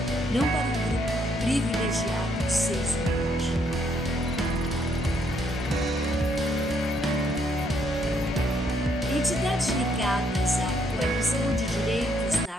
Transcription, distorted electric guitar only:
0.00 0.38 B2 medium
0.07 0.40 F#3 medium
0.07 0.42 B3 medium
0.39 1.05 A2 loud
0.39 0.76 E3 loud
0.39 0.72 A3 loud
0.73 1.07 E3 medium
0.73 1.08 A3 medium
1.06 1.72 A2 medium
1.06 1.42 E3 medium
1.06 1.38 A3 medium
1.39 1.73 E3 medium
1.39 1.75 A3 medium
1.73 2.38 A2 loud
1.73 2.07 E3 loud
1.73 2.04 A3 loud
2.05 2.40 E3 medium
2.05 2.41 A3 medium
2.39 3.03 A2 medium
2.39 2.74 E3 medium
2.39 2.70 A3 medium
2.72 3.05 E3 medium
2.72 3.03 A3 medium
3.05 3.71 E2 loud
3.05 3.42 B2 loud
3.05 3.38 E3 loud
3.39 3.72 B2 medium
3.39 3.74 E3 medium
3.72 4.37 E2 medium
3.72 4.07 B2 medium
3.72 4.04 E3 medium
4.05 4.39 B2 medium
4.05 4.40 E3 medium
4.38 5.03 E2 medium
4.38 4.74 B2 loud
4.38 4.71 E3 loud
4.72 5.04 B2 medium
4.72 5.06 E3 medium
5.04 5.68 E2 medium
5.04 5.39 B2 medium
5.04 5.35 E3 medium
5.36 5.70 B2 medium
5.36 5.68 E3 medium
5.70 6.35 D3 loud
5.70 6.07 A3 loud
5.70 6.04 D4 loud
6.04 6.38 A3 medium
6.04 6.39 D4 medium
6.37 7.01 D3 medium
6.37 6.73 A3 medium
6.37 6.69 D4 medium
6.70 7.04 A3 medium
6.70 7.04 D4 medium
7.02 7.68 D3 loud
7.02 7.40 A3 loud
7.02 7.36 D4 loud
7.37 7.71 A3 medium
7.37 7.72 D4 medium
7.70 8.34 D3 medium
7.70 8.06 A3 medium
7.70 8.02 D4 loud
8.03 8.36 A3 medium
8.03 8.34 D4 medium
8.35 9.01 B2 loud
8.35 8.71 F#3 medium
8.35 8.69 B3 loud
8.69 9.02 F#3 medium
8.69 9.05 B3 medium
9.02 9.67 B2 medium
9.02 9.38 F#3 medium
9.02 9.35 B3 medium
9.36 9.69 F#3 medium
9.36 9.71 B3 medium
9.69 10.34 B2 loud
9.69 10.03 F#3 loud
9.69 10.00 B3 loud
10.01 10.35 F#3 medium
10.01 10.38 B3 medium
10.35 10.99 B2 medium
10.35 10.70 F#3 medium
10.35 10.68 B3 medium
10.68 11.01 F#3 medium
10.68 11.04 B3 medium
11.01 11.67 A2 loud
11.01 11.37 E3 loud
11.01 11.34 A3 loud
11.35 11.68 E3 medium
11.35 11.70 A3 medium
11.68 12.33 A2 medium
11.68 12.02 E3 medium
11.68 11.99 A3 medium
12.00 12.35 E3 medium
12.00 12.37 A3 medium
12.34 12.46 A2 loud
12.34 12.46 E3 loud
12.34 12.46 A3 loud

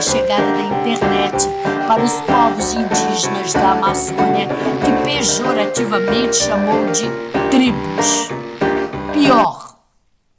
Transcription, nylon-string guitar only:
0.37 0.60 A#3 medium
0.37 0.60 D4 medium
0.37 0.60 G4 medium
1.01 1.24 A#3 medium
1.01 1.24 D4 medium
1.01 1.24 G4 medium
1.65 1.87 A#3 medium
1.65 1.87 D4 medium
1.65 1.88 G4 medium
2.28 2.50 A#3 medium
2.28 2.51 D4 medium
2.28 2.51 G4 loud
2.91 3.14 A3 medium
2.91 3.14 D4 medium
2.91 3.14 F#4 medium
3.55 3.77 A3 medium
3.55 3.77 D4 medium
3.55 3.77 F#4 loud
4.18 4.40 A3 medium
4.18 4.40 D4 medium
4.18 4.40 F#4 medium
4.81 5.04 A3 medium
4.81 5.04 D4 medium
4.81 5.04 F#4 medium
5.44 5.66 A#3 medium
5.44 5.66 D4 medium
5.44 5.67 G4 medium
6.07 6.30 A#3 medium
6.07 6.30 D4 medium
6.07 6.30 G4 medium
6.71 6.93 A#3 medium
6.71 6.94 D4 medium
6.71 6.94 G4 medium
7.34 7.57 A#3 medium
7.34 7.57 D4 medium
7.34 7.57 G4 loud
7.98 8.20 A#3 medium
7.98 8.20 D4 medium
7.98 8.21 A#4 medium
8.61 8.83 A#3 medium
8.61 8.84 D4 medium
8.61 8.84 G4 medium
9.24 9.45 A#3 medium
9.24 9.45 D4 medium
9.24 9.45 G4 medium

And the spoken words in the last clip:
chegada da internet para os povos indígenas da Amazônia, que pejorativamente chamou de tribos. Pior,